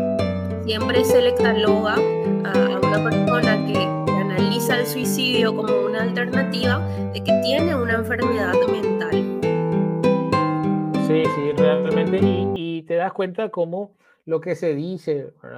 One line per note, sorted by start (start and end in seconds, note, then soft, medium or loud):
0.00 0.16 G2 medium
0.00 0.16 G3 medium
0.00 0.16 B3 medium
0.00 0.18 E5 loud
0.19 1.06 F#2 medium
0.19 0.77 D5 loud
0.50 0.79 A3 medium
0.80 1.07 A3 medium
0.80 1.08 C4 medium
0.80 0.95 C5 loud
0.96 1.10 A4 medium
1.09 1.94 F2 medium
1.09 1.37 B4 loud
1.39 1.65 G3 medium
1.39 1.67 A4 loud
1.66 1.93 G3 medium
1.66 1.94 D4 medium
1.66 1.95 G4 loud
1.96 2.54 E3 medium
1.96 2.52 A4 loud
2.24 2.53 G3 medium
2.54 2.81 G3 medium
2.54 2.80 C4 medium
2.54 2.82 B4 loud
2.82 3.72 D#3 medium
2.82 2.96 C5 loud
2.97 3.11 D#5 loud
3.12 3.41 G3 medium
3.12 3.27 D5 loud
3.27 3.43 D#5 loud
3.42 3.71 G3 medium
3.42 3.71 C4 medium
3.42 3.73 D5 loud
3.74 4.67 D#3 medium
3.74 4.05 C#5 loud
4.07 4.36 G3 medium
4.07 4.37 C5 loud
4.37 4.67 G3 medium
4.37 4.67 A#3 medium
4.37 4.69 A#4 loud
4.70 5.64 D3 medium
4.70 5.31 D5 loud
5.03 5.33 G3 medium
5.34 5.64 G3 medium
5.34 5.64 B3 medium
5.34 5.65 A4 medium
5.67 6.62 D3 medium
5.67 6.30 B4 loud
5.99 6.32 F#3 medium
6.33 6.62 F#3 medium
6.33 6.62 A3 medium
6.33 6.63 C5 medium
6.63 7.55 G2 medium
6.63 7.25 D5 loud
6.97 7.26 G3 medium
7.28 7.56 G3 medium
7.28 7.56 B3 medium
7.28 7.58 E5 loud
7.58 8.50 F#2 medium
7.58 8.19 D5 loud
7.91 8.21 A3 medium
8.22 8.50 A3 medium
8.22 8.50 C4 medium
8.22 8.52 C5 loud
8.53 9.41 F3 medium
8.53 8.67 B4 loud
8.68 8.83 G4 medium
8.83 9.11 G3 medium
8.83 9.12 A4 loud
9.12 9.40 G3 medium
9.12 9.40 B3 medium
9.12 9.41 G4 loud
9.42 10.29 E3 medium
9.42 10.00 A4 loud
9.72 10.02 G3 medium
10.03 10.30 G3 medium
10.03 10.30 C4 medium
10.03 10.32 B4 loud
10.32 11.21 D#3 medium
10.32 10.90 C5 loud
10.63 10.93 G3 medium
10.94 11.21 G3 medium
10.94 11.21 C4 medium
10.94 11.23 D5 loud
11.24 12.21 D3 medium
11.24 11.55 C5 loud
11.57 11.91 F#3 medium
11.57 11.89 B4 loud
11.91 12.17 F#3 medium
11.91 12.21 A3 medium
11.91 12.06 A4 loud
12.07 12.19 F#4 medium
12.18 12.56 G2 medium
12.18 12.56 G3 soft
12.18 12.56 B3 soft
12.22 12.56 G4 medium